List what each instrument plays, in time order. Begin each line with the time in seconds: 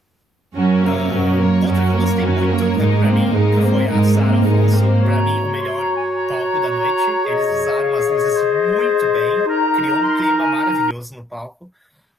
0.56 cello section F#2, viola section C#4, violin section F#4 A#4
0.84 viola section A#3, violin section A#4 C#5
1.11 cello section F#2, viola section C#4, violin section F#4 A#4
1.39 viola section A#3, violin section A#4 C#5
1.67 cello section F#2, viola section C#4, violin section F#4 A#4
1.96 viola section A#3, violin section A#4 C#5
2.23 cello section F#2, viola section C#4, violin section F#4 A#4
2.51 viola section A#3, violin section A#4 C#5
2.78 cello section G#2, viola section G#3, violin section D#4 A#4
3.06 viola section A#3, violin section C4 C5
3.33 cello section G#2, viola section G#3, violin section D#4 A#4
3.60 viola section A#3, violin section C4 C5
3.89 cello section G#2, viola section G#3, violin section D#4 A#4
4.17 viola section A#3, violin section C4 C5
4.43 cello section G#2, viola section G#3, violin section D#4 A#4
4.73 viola section A#3, violin section C4 C5
5.02 clarinet F#4, oboe C#5, flute section A#5
5.58 flute section C6
5.78 flute section A#5
5.96 flute section G#5
6.15 flute section A#5
6.70 flute section A#5
7.25 clarinet G#4, flute section D#5
7.81 flute section F5
8.09 flute section D#5
8.37 oboe C5
9.46 clarinet D#4, oboe A#4, flute section A#5
10.02 flute section C6
10.22 flute section A#5
10.40 flute section G#5
10.56 flute section A#5